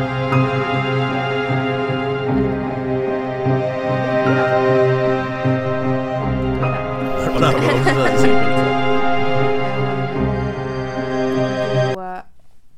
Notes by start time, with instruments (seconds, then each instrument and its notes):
Already playing: cello section C3, ambient pad C4 G#4 F5, viola section C4 G#4, violin section F5 D#6 G6
0.32 cello section C3, grand piano D#6
0.72 cello section C3
1.12 cello section C4
1.51 cello section C3
1.91 cello section C3
2.29 double bass section C2, cello section C3, viola section C4 G4, ambient pad G4 C5 D#5, violin section D#5
2.69 cello section C3
3.09 cello section C4
3.48 cello section C3
3.88 cello section C3
4.26 cello section C3, grand piano F6
4.67 cello section C3
5.06 cello section C4
5.45 cello section C3
5.84 cello section C3
6.22 double bass section C2, cello section C3, viola section C4 G#4, ambient pad G#4 C5 F5, violin section F5
6.63 cello section C3, grand piano D#5 D#6
7.03 cello section C4
7.41 cello section C3
7.81 cello section C3
8.20 cello section C3
8.60 cello section C3
8.99 cello section C4
9.39 cello section C3
9.78 cello section C3
10.16 double bass section C2, cello section C3, viola section C4 G4, ambient pad G4 C5 D#5, violin section D#5 G6
10.57 cello section C3
10.96 cello section C4, violin section G#6
11.36 cello section C3
11.76 cello section C3